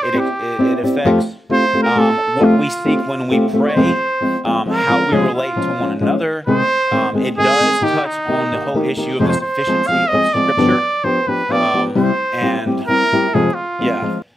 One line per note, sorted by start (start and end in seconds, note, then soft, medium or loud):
0.03 0.21 C5 medium
0.14 0.27 C4 soft
0.14 0.28 E4 medium
0.14 0.28 G4 medium
0.14 0.28 D5 medium
0.19 0.84 G4 medium
0.59 0.73 C4 medium
0.59 0.73 E4 medium
0.59 0.73 G4 medium
0.59 0.74 D5 medium
0.83 0.96 C4 medium
0.83 0.96 E4 medium
0.83 0.96 G4 medium
0.83 0.97 D5 medium
1.05 1.18 F2 medium
1.05 1.18 F3 medium
1.05 1.18 A3 medium
1.05 1.18 C4 medium
1.05 1.19 F4 loud
1.05 1.19 G4 loud
1.49 1.63 A3 medium
1.49 1.63 C4 medium
1.49 1.64 F4 medium
1.49 1.64 G4 medium
1.49 1.79 C5 loud
1.73 1.86 A3 soft
1.73 1.86 C4 medium
1.73 1.87 F4 medium
1.73 1.87 G4 medium
1.83 2.00 A#4 loud
1.96 2.09 A3 medium
1.96 2.09 C4 medium
1.96 2.10 F4 medium
1.96 2.09 G4 medium
1.96 2.46 A4 medium
2.40 2.53 F2 medium
2.40 2.53 F3 medium
2.40 2.54 A3 medium
2.40 2.54 C4 medium
2.40 2.54 F4 medium
2.40 2.54 G4 medium
2.44 3.33 F4 medium
2.85 2.99 A3 soft
2.85 2.99 C4 medium
2.85 3.00 F4 medium
2.85 2.99 G4 medium
3.31 3.44 A3 medium
3.31 3.45 C4 medium
3.31 3.45 F4 medium
3.31 3.45 G4 medium
3.53 3.67 A3 medium
3.53 3.67 C4 medium
3.53 3.68 F4 medium
3.53 3.68 G4 medium
3.68 3.76 C#5 medium
3.74 3.90 F2 medium
3.74 3.90 C3 medium
3.74 3.90 F3 medium
3.74 3.90 G#3 medium
3.74 3.90 C4 medium
3.74 3.90 F4 medium
3.74 4.44 C5 loud
4.21 4.35 F3 medium
4.21 4.35 G#3 medium
4.21 4.35 C4 medium
4.21 4.36 F4 medium
4.44 4.58 F3 soft
4.44 4.58 G#3 soft
4.44 4.59 C4 soft
4.44 4.59 F4 soft
4.66 4.80 F3 medium
4.66 4.81 G#3 medium
4.66 4.81 C4 soft
4.66 4.81 F4 medium
4.66 5.15 A#4 loud
4.88 5.03 F3 medium
4.88 5.03 G#3 medium
4.88 5.03 C4 medium
4.88 5.03 F4 medium
5.11 5.26 C#3 medium
5.11 5.26 F3 medium
5.11 5.26 G#3 medium
5.11 5.26 C#4 medium
5.11 5.26 F4 medium
5.11 5.34 G#4 medium
5.35 5.99 F4 medium
5.56 5.71 F3 medium
5.56 5.71 G#3 soft
5.56 5.71 C#4 medium
5.56 5.71 F4 medium
5.80 5.94 F3 soft
5.80 5.94 G#3 soft
5.80 5.94 C#4 soft
5.80 5.94 F4 soft
6.01 6.16 F3 medium
6.01 6.16 G#3 medium
6.01 6.16 C#4 medium
6.01 6.16 F4 medium
6.47 6.61 C3 medium
6.47 6.61 D#3 medium
6.47 6.62 G#3 medium
6.47 6.62 C4 medium
6.47 6.62 G#4 medium
6.47 7.12 C5 loud
6.91 7.06 D#3 medium
6.91 7.06 G#3 medium
6.91 7.06 C4 medium
6.91 7.07 G#4 medium
7.13 7.28 D#3 soft
7.13 7.29 G#3 medium
7.13 7.29 C4 medium
7.13 7.29 G#4 medium
7.38 7.52 D#3 medium
7.38 7.52 G#3 medium
7.38 7.52 C4 medium
7.38 7.85 G#4 loud
7.38 7.53 G#4 medium
7.60 7.74 D#3 medium
7.60 7.74 G#3 medium
7.60 7.75 C4 medium
7.60 7.75 G#4 medium
7.81 7.96 D#3 medium
7.81 7.97 A#3 medium
7.81 7.97 D#4 medium
7.81 7.97 G4 medium
7.81 8.07 G4 loud
8.05 8.75 D#4 medium
8.28 8.43 D#3 medium
8.28 8.43 A#3 soft
8.28 8.43 D#4 medium
8.28 8.43 G4 medium
8.52 8.66 D#3 soft
8.52 8.66 A#3 soft
8.52 8.66 D#4 soft
8.52 8.67 G4 soft
8.74 8.88 D#3 medium
8.74 8.89 A#3 medium
8.74 8.89 D#4 medium
8.74 8.89 G4 medium
8.97 9.11 D#3 medium
8.97 9.11 A#3 medium
8.97 9.12 D#4 medium
8.97 9.12 G4 medium
9.20 9.34 F2 medium
9.20 9.34 C3 medium
9.20 9.34 F3 medium
9.20 9.34 G#3 medium
9.20 9.34 C4 medium
9.20 9.35 G#4 medium
9.20 9.25 C5 medium
9.20 9.30 C#5 medium
9.29 9.41 C5 medium
9.41 9.89 C5 medium
9.67 9.81 F3 medium
9.67 9.81 G#3 soft
9.67 9.81 C4 medium
9.67 9.82 G#4 medium
9.87 10.03 F3 soft
9.87 10.04 G#3 soft
9.87 10.04 C4 soft
9.87 10.04 G#4 medium
9.87 10.10 F5 loud
10.09 10.26 F3 soft
10.09 10.35 D#5 medium
10.13 10.27 G#3 medium
10.13 10.27 C4 medium
10.13 10.27 G#4 medium
10.33 10.49 F3 medium
10.33 10.49 G#3 medium
10.33 10.49 C4 medium
10.33 10.50 G#4 medium
10.33 11.06 D5 medium
10.57 10.72 G2 medium
10.57 10.72 D3 medium
10.57 10.72 F3 medium
10.57 10.72 B3 medium
10.57 10.72 D4 medium
10.57 10.72 G4 loud
11.04 11.18 F3 soft
11.04 11.18 B3 medium
11.04 11.18 D4 soft
11.04 11.19 G4 medium
11.04 11.30 C5 medium
11.27 11.41 F3 soft
11.27 11.41 B3 soft
11.27 11.41 D4 medium
11.27 11.42 G4 soft
11.27 11.53 B4 medium
11.49 11.63 F3 soft
11.49 11.64 B3 medium
11.49 11.64 D4 medium
11.49 11.64 G4 medium
11.49 11.86 D5 medium
11.74 11.87 F3 soft
11.74 11.88 B3 soft
11.74 11.88 D4 medium
11.74 11.88 G4 medium
11.95 12.10 C3 medium
11.95 12.10 G3 medium
11.95 12.10 C4 medium
11.95 12.10 E4 medium
11.95 12.10 G4 medium
11.95 12.61 C5 medium
12.41 12.56 G3 medium
12.41 12.56 C4 medium
12.41 12.56 E4 medium
12.41 12.56 G4 medium
12.66 12.79 G3 soft
12.66 12.80 C4 medium
12.66 12.80 E4 soft
12.66 12.80 G4 medium
12.87 13.02 G3 medium
12.87 13.02 C4 medium
12.87 13.03 E4 medium
12.87 13.03 G4 medium
12.87 13.36 A#4 loud
13.12 13.26 G3 medium
13.12 13.26 C4 medium
13.12 13.26 E4 medium
13.12 13.26 G4 medium
13.34 13.48 F2 medium
13.34 13.48 C3 medium
13.34 13.49 F3 medium
13.34 13.48 G#3 medium
13.34 13.49 C4 medium
13.34 13.48 F4 medium
13.34 13.56 G#4 medium
13.55 14.22 F4 medium
13.79 13.94 F3 medium
13.79 13.94 G#3 soft
13.79 13.94 C4 medium
13.79 13.95 F4 medium
14.02 14.17 F3 soft
14.02 14.17 G#3 medium
14.02 14.17 C4 medium
14.02 14.17 F4 soft